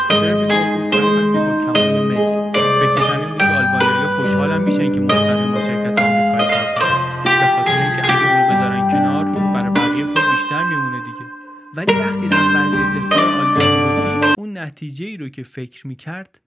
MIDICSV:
0, 0, Header, 1, 4, 480
1, 0, Start_track
1, 0, Tempo, 828729
1, 57, Time_signature, 2, 2, 24, 8
1, 1976, Tempo, 858369
1, 3896, Tempo, 832178
1, 5816, Tempo, 857143
1, 7256, Tempo, 831025
1, 8182, End_track
2, 0, Start_track
2, 0, Title_t, "Mandolin"
2, 0, Program_c, 0, 25
2, 58, Note_on_c, 0, 75, 79
2, 287, Note_on_c, 0, 68, 70
2, 306, Note_off_c, 0, 75, 0
2, 353, Note_off_c, 0, 68, 0
2, 534, Note_on_c, 0, 72, 75
2, 1011, Note_off_c, 0, 72, 0
2, 1013, Note_on_c, 0, 75, 87
2, 1470, Note_off_c, 0, 75, 0
2, 1473, Note_on_c, 0, 74, 82
2, 1716, Note_off_c, 0, 74, 0
2, 1719, Note_on_c, 0, 75, 84
2, 1786, Note_off_c, 0, 75, 0
2, 1967, Note_on_c, 0, 79, 82
2, 2191, Note_off_c, 0, 79, 0
2, 2195, Note_on_c, 0, 71, 82
2, 2915, Note_off_c, 0, 71, 0
2, 2917, Note_on_c, 0, 75, 77
2, 3409, Note_on_c, 0, 77, 84
2, 3423, Note_off_c, 0, 75, 0
2, 3636, Note_off_c, 0, 77, 0
2, 3643, Note_on_c, 0, 75, 79
2, 3690, Note_off_c, 0, 75, 0
2, 3698, Note_on_c, 0, 77, 67
2, 3714, Note_on_c, 0, 75, 75
2, 3736, Note_off_c, 0, 77, 0
2, 3847, Note_off_c, 0, 75, 0
2, 3850, Note_on_c, 0, 74, 60
2, 3871, Note_off_c, 0, 74, 0
2, 3874, Note_on_c, 0, 72, 74
2, 3942, Note_off_c, 0, 72, 0
2, 4136, Note_on_c, 0, 67, 68
2, 4364, Note_off_c, 0, 67, 0
2, 4367, Note_on_c, 0, 68, 71
2, 4576, Note_off_c, 0, 68, 0
2, 4583, Note_on_c, 0, 68, 59
2, 4610, Note_off_c, 0, 68, 0
2, 4613, Note_on_c, 0, 67, 78
2, 5575, Note_on_c, 0, 71, 78
2, 5601, Note_off_c, 0, 67, 0
2, 5639, Note_off_c, 0, 71, 0
2, 5807, Note_on_c, 0, 72, 65
2, 6505, Note_off_c, 0, 72, 0
2, 6775, Note_on_c, 0, 70, 68
2, 6840, Note_off_c, 0, 70, 0
2, 7016, Note_on_c, 0, 72, 76
2, 7465, Note_off_c, 0, 72, 0
2, 7467, Note_on_c, 0, 75, 59
2, 7502, Note_off_c, 0, 75, 0
2, 7506, Note_on_c, 0, 74, 74
2, 7743, Note_off_c, 0, 74, 0
2, 7750, Note_on_c, 0, 74, 80
2, 8108, Note_off_c, 0, 74, 0
2, 8110, Note_on_c, 0, 72, 73
2, 8182, Note_off_c, 0, 72, 0
2, 8182, End_track
3, 0, Start_track
3, 0, Title_t, "Nylon-string guitar"
3, 0, Program_c, 1, 24
3, 64, Note_on_c, 1, 56, 54
3, 299, Note_on_c, 1, 63, 49
3, 529, Note_off_c, 1, 56, 0
3, 530, Note_off_c, 1, 63, 0
3, 536, Note_on_c, 1, 56, 53
3, 767, Note_off_c, 1, 56, 0
3, 776, Note_on_c, 1, 63, 47
3, 1007, Note_off_c, 1, 63, 0
3, 1013, Note_on_c, 1, 56, 59
3, 1249, Note_on_c, 1, 68, 51
3, 1480, Note_off_c, 1, 68, 0
3, 1482, Note_on_c, 1, 72, 55
3, 1720, Note_off_c, 1, 72, 0
3, 1725, Note_on_c, 1, 68, 47
3, 1952, Note_off_c, 1, 56, 0
3, 1964, Note_off_c, 1, 68, 0
3, 1970, Note_on_c, 1, 55, 53
3, 2200, Note_on_c, 1, 67, 47
3, 2433, Note_off_c, 1, 55, 0
3, 2437, Note_off_c, 1, 67, 0
3, 2440, Note_on_c, 1, 55, 55
3, 2678, Note_on_c, 1, 62, 44
3, 2913, Note_off_c, 1, 55, 0
3, 2919, Note_off_c, 1, 62, 0
3, 2927, Note_on_c, 1, 56, 54
3, 3174, Note_on_c, 1, 72, 46
3, 3409, Note_off_c, 1, 72, 0
3, 3410, Note_off_c, 1, 56, 0
3, 3417, Note_on_c, 1, 56, 51
3, 3650, Note_off_c, 1, 56, 0
3, 3654, Note_on_c, 1, 72, 45
3, 3885, Note_on_c, 1, 53, 56
3, 3887, Note_off_c, 1, 72, 0
3, 4128, Note_on_c, 1, 65, 48
3, 4365, Note_off_c, 1, 65, 0
3, 4369, Note_off_c, 1, 53, 0
3, 4376, Note_on_c, 1, 53, 51
3, 4607, Note_off_c, 1, 53, 0
3, 4612, Note_on_c, 1, 65, 48
3, 4846, Note_off_c, 1, 65, 0
3, 4851, Note_on_c, 1, 55, 59
3, 5095, Note_on_c, 1, 62, 48
3, 5327, Note_off_c, 1, 62, 0
3, 5338, Note_off_c, 1, 55, 0
3, 5345, Note_on_c, 1, 55, 57
3, 5572, Note_off_c, 1, 55, 0
3, 5573, Note_on_c, 1, 62, 50
3, 5807, Note_off_c, 1, 62, 0
3, 6768, Note_on_c, 1, 55, 57
3, 7006, Note_on_c, 1, 62, 46
3, 7242, Note_off_c, 1, 62, 0
3, 7246, Note_on_c, 1, 67, 56
3, 7485, Note_off_c, 1, 67, 0
3, 7487, Note_on_c, 1, 62, 48
3, 7710, Note_off_c, 1, 55, 0
3, 7723, Note_off_c, 1, 62, 0
3, 7723, Note_on_c, 1, 50, 58
3, 7964, Note_on_c, 1, 62, 50
3, 8182, Note_off_c, 1, 50, 0
3, 8182, Note_off_c, 1, 62, 0
3, 8182, End_track
4, 0, Start_track
4, 0, Title_t, "Upright bass"
4, 0, Program_c, 2, 32
4, 56, Note_on_c, 2, 32, 75
4, 368, Note_off_c, 2, 32, 0
4, 537, Note_on_c, 2, 39, 74
4, 847, Note_off_c, 2, 39, 0
4, 1017, Note_on_c, 2, 32, 79
4, 1327, Note_off_c, 2, 32, 0
4, 1490, Note_on_c, 2, 36, 74
4, 1805, Note_off_c, 2, 36, 0
4, 1978, Note_on_c, 2, 31, 76
4, 2286, Note_off_c, 2, 31, 0
4, 2452, Note_on_c, 2, 31, 65
4, 2530, Note_off_c, 2, 31, 0
4, 2574, Note_on_c, 2, 38, 64
4, 2681, Note_off_c, 2, 38, 0
4, 2688, Note_on_c, 2, 35, 65
4, 2798, Note_off_c, 2, 35, 0
4, 2815, Note_on_c, 2, 31, 66
4, 2923, Note_off_c, 2, 31, 0
4, 2934, Note_on_c, 2, 32, 79
4, 3248, Note_off_c, 2, 32, 0
4, 3410, Note_on_c, 2, 31, 68
4, 3723, Note_off_c, 2, 31, 0
4, 3892, Note_on_c, 2, 29, 80
4, 4206, Note_off_c, 2, 29, 0
4, 4372, Note_on_c, 2, 36, 70
4, 4684, Note_off_c, 2, 36, 0
4, 4844, Note_on_c, 2, 31, 80
4, 5160, Note_off_c, 2, 31, 0
4, 5331, Note_on_c, 2, 38, 75
4, 5644, Note_off_c, 2, 38, 0
4, 6775, Note_on_c, 2, 31, 78
4, 7087, Note_off_c, 2, 31, 0
4, 7255, Note_on_c, 2, 38, 74
4, 7412, Note_off_c, 2, 38, 0
4, 7729, Note_on_c, 2, 31, 89
4, 8043, Note_off_c, 2, 31, 0
4, 8182, End_track
0, 0, End_of_file